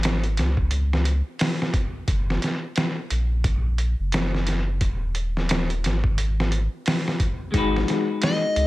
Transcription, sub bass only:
0.00 0.39 G#1 medium
0.38 1.22 C#2 loud
2.08 2.39 F#1 loud
3.11 3.95 A#1 medium
3.99 4.83 F#1 medium
4.81 5.86 D#1 loud
5.84 6.68 G#1 loud
7.54 7.85 G#1 medium
8.56 8.66 C#2 loud

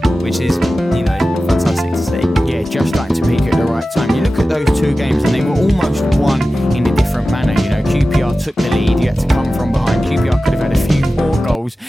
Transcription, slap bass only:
0.05 0.45 F2 medium
0.49 0.75 F2 medium
0.78 1.04 F3 medium
1.21 1.47 F2 medium
1.50 1.94 F2 medium
1.94 2.06 E2 medium
2.08 muted slap bass stroke soft
2.23 2.35 F2 medium
2.36 2.63 E2 medium
2.66 muted slap bass stroke soft
2.80 2.93 E2 medium
2.94 muted slap bass stroke soft
3.10 3.36 E2 medium
3.52 3.78 E2 medium
4.09 4.23 E2 medium
4.38 4.52 E2 medium
4.68 5.08 D2 medium
5.10 5.37 D2 medium
5.39 5.66 D3 loud
5.83 6.09 D2 loud
6.12 6.57 D2 medium
6.57 6.69 C2 medium
6.69 muted slap bass stroke soft
6.85 6.98 D2 medium
6.99 7.25 G1 medium
7.28 muted slap bass stroke soft
7.43 7.55 G1 medium
7.71 7.98 G1 medium
8.14 8.41 G1 medium
8.72 8.86 C2 medium
8.88 9.00 A1 medium
9.02 9.15 G1 medium
9.17 9.29 F1 medium
9.30 9.70 F1 medium
9.75 10.01 F1 medium
10.05 10.30 F2 loud
10.47 10.73 F1 loud
10.75 11.19 F1 medium
11.19 11.32 E1 medium
11.34 muted slap bass stroke soft
11.49 11.55 F1 medium

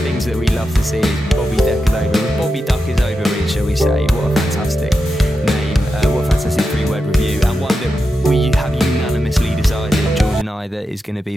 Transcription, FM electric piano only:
0.00 0.16 D3 medium
0.00 1.26 F#4 medium
0.00 1.27 A4 medium
0.00 1.27 D5 medium
0.00 1.28 E5 medium
1.30 1.58 F#4 medium
1.30 1.57 A4 medium
1.30 1.59 D5 medium
1.30 1.59 F#5 medium
1.57 2.38 D3 medium
1.57 3.76 G4 medium
1.57 3.77 A4 medium
1.57 3.77 C5 medium
1.57 3.77 E5 medium
3.80 4.60 D3 medium
3.80 5.99 G4 medium
3.80 5.99 A4 medium
3.80 5.99 C5 medium
3.80 6.00 D5 medium
6.02 6.83 D3 medium
6.02 8.21 F#4 medium
6.02 8.21 A4 medium
6.02 8.22 D5 medium
6.02 8.22 E5 medium
8.24 9.05 D3 medium
8.24 10.41 F#4 medium
8.24 10.41 A4 medium
8.24 9.62 D5 medium
8.24 9.62 E5 medium
10.06 10.19 B4 medium
10.06 10.19 E5 medium
10.19 10.33 C5 medium
10.19 10.33 F#5 medium
10.33 10.41 E5 medium
10.33 10.41 A5 medium

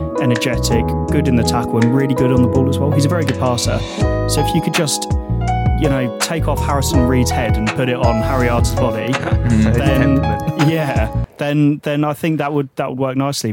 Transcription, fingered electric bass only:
0.54 0.69 B1 medium
0.72 1.02 D#2 medium
1.09 1.54 E2 loud
1.64 muted fingered electric bass stroke medium
2.18 muted fingered electric bass stroke soft
2.37 2.52 F#2 medium
2.55 2.92 F#2 loud
2.92 3.28 G#2 medium
3.28 3.58 F#2 medium
3.65 3.80 G1 loud
4.01 4.46 G#1 loud
4.56 muted fingered electric bass stroke medium
5.11 muted fingered electric bass stroke soft
5.29 5.89 A#1 loud
6.39 6.54 G#1 medium
6.57 6.87 D#1 medium
6.94 7.39 E1 loud
7.49 muted fingered electric bass stroke medium
8.03 muted fingered electric bass stroke medium
8.22 8.82 F#1 loud
9.32 9.47 G#1 medium
9.50 9.80 D2 loud
9.86 10.31 D#2 loud
10.42 muted fingered electric bass stroke soft
10.96 muted fingered electric bass stroke soft
11.15 11.24 A#1 medium

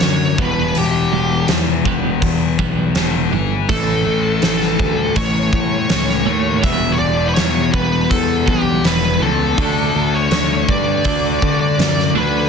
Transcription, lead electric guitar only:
0.00 0.40 C#5 medium
0.40 0.77 B4 medium
0.77 1.46 G4 medium
3.69 5.21 A4 medium
5.16 6.68 C#5 medium
6.63 6.94 E5 loud
6.92 6.99 C#5 medium
6.99 7.27 D5 medium
7.29 7.34 B4 medium
7.35 7.70 C#5 medium
7.73 8.11 B4 medium
8.10 8.45 A4 medium
8.49 8.86 G4 medium
8.86 9.23 B4 medium
9.22 10.16 A4 medium
10.15 10.70 C#5 medium
10.70 11.59 D5 medium
11.61 12.12 D5 medium
12.18 12.49 B4 medium

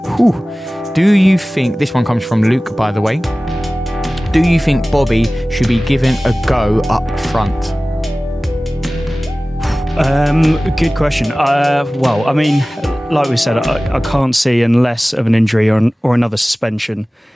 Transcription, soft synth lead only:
0.04 0.18 F#5 medium
0.44 1.20 E5 loud
1.24 1.66 D5 medium
1.65 2.04 B4 medium
2.07 2.81 B4 loud
2.79 2.88 A5 medium
2.86 3.18 G5 loud
3.19 3.28 G5 medium
3.27 4.48 F#5 loud
4.46 4.87 E5 loud
4.86 5.27 D5 loud
5.26 6.07 B4 loud
6.05 6.45 G5 loud
6.46 7.61 F#5 loud
7.66 8.07 E5 loud
8.05 8.44 D5 loud
8.45 9.27 B4 loud
9.26 9.58 G5 loud
9.59 9.67 G5 medium
9.65 10.86 F#5 loud
10.85 11.27 E5 medium
11.25 11.67 D5 loud
11.65 12.47 B4 loud
12.45 12.85 G5 loud
12.85 13.27 F#5 loud
13.26 14.07 E5 loud
14.05 14.21 D5 medium

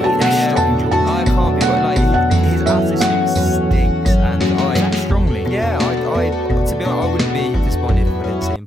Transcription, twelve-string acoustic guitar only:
0.00 2.31 A3 medium
0.00 0.56 D4 medium
0.00 0.22 F#4 medium
0.22 0.92 F#4 medium
0.57 1.26 D4 medium
0.92 1.62 F#4 medium
1.27 1.95 D4 medium
1.62 2.31 F#4 medium
1.97 2.39 D4 medium
2.31 5.10 E3 medium
2.31 3.01 F#4 medium
2.66 3.34 C#4 medium
3.01 3.71 F#4 medium
3.36 4.05 C#4 medium
3.71 4.41 F#4 medium
4.06 4.74 C#4 medium
4.41 5.62 F#4 medium
4.75 5.17 C#4 medium
5.10 5.26 A3 medium
5.27 5.96 A3 medium
5.45 5.78 D4 soft
5.62 6.14 F#4 medium
5.79 6.83 D4 soft
5.97 6.31 A3 soft
6.14 7.01 F#4 medium
6.32 6.49 A3 medium
6.50 6.66 A3 medium
6.67 7.36 A3 soft
6.85 7.18 D4 soft
7.02 7.54 F#4 medium
7.19 7.96 D4 soft
7.37 7.70 A3 medium
7.54 8.41 F#4 medium
7.72 7.96 A3 medium
7.89 8.56 E3 medium
8.07 8.56 B3 soft
8.24 8.56 C#4 soft
8.42 8.56 F#4 soft

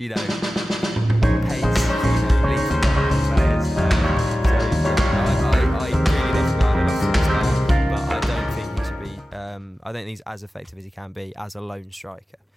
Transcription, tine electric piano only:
1.22 1.57 G#3 medium
1.22 1.58 C#4 medium
1.22 1.58 D#4 medium
1.22 1.58 C5 medium
1.62 1.86 G#3 medium
1.62 1.86 C#4 medium
1.62 1.86 D#4 medium
1.62 1.87 C5 medium
1.89 2.24 G#3 medium
1.89 2.25 C#4 medium
1.89 2.25 D#4 medium
1.89 2.25 C5 medium
2.29 2.65 G#3 medium
2.29 2.65 C#4 medium
2.29 2.65 D#4 medium
2.29 2.65 C5 medium
2.70 2.93 G#3 medium
2.70 2.94 C#4 medium
2.70 2.94 D#4 medium
2.70 2.94 C5 medium
2.96 3.32 G#3 medium
2.96 3.32 C#4 medium
2.96 3.32 D#4 medium
2.96 3.33 C5 medium
3.36 3.72 G3 medium
3.36 3.72 D#4 medium
3.36 3.73 F4 medium
3.36 3.73 C#5 medium
3.77 4.01 G3 medium
3.77 4.01 D#4 medium
3.77 4.01 F4 medium
3.77 4.01 C#5 medium
4.04 4.39 G3 medium
4.04 4.39 D#4 medium
4.04 4.40 F4 medium
4.04 4.40 C#5 medium
4.44 4.80 G3 medium
4.44 4.80 D#4 medium
4.44 4.80 F4 medium
4.44 4.80 C#5 medium
4.84 5.08 G3 medium
4.84 5.08 D#4 medium
4.84 5.09 F4 medium
4.84 5.09 C#5 medium
5.11 5.47 G3 medium
5.11 5.47 D#4 medium
5.11 5.48 F4 medium
5.11 5.48 C#5 medium
5.52 5.88 G#3 medium
5.52 5.88 C4 medium
5.52 5.88 G4 medium
5.52 5.88 A#4 medium
5.92 6.16 G#3 medium
5.92 6.16 C4 medium
5.92 6.17 G4 medium
5.92 6.17 A#4 medium
6.19 6.55 G#3 medium
6.19 6.55 C4 medium
6.19 6.56 G4 medium
6.19 6.56 A#4 medium
6.59 6.95 G#3 medium
6.59 6.96 C4 medium
6.59 6.96 G4 medium
6.59 6.96 C5 medium
7.01 7.25 G#3 medium
7.01 7.25 C4 medium
7.01 7.25 G4 medium
7.01 7.25 A#4 medium
7.28 7.63 G#3 medium
7.28 7.64 C4 medium
7.28 7.64 G4 medium
7.28 7.64 C5 medium
7.68 8.04 F3 medium
7.68 8.04 C#4 medium
7.68 8.05 D#4 medium
7.68 8.05 A#4 medium
8.09 8.33 F3 medium
8.09 8.33 C#4 medium
8.09 8.33 D#4 medium
8.09 8.34 G#4 medium
8.36 8.72 F3 medium
8.36 8.72 C#4 medium
8.36 8.72 D#4 medium
8.36 8.72 A#4 medium
8.77 9.12 F3 medium
8.77 9.13 C#4 medium
8.77 9.13 D#4 medium
8.77 9.13 A#4 medium
9.17 9.41 F3 medium
9.17 9.41 C#4 medium
9.17 9.42 D#4 medium
9.17 9.42 A#4 medium
9.32 9.57 D#5 medium
9.45 9.80 F3 medium
9.45 9.80 C#4 medium
9.45 9.81 D#4 medium
9.45 9.58 A#4 medium
9.59 9.81 A#4 medium

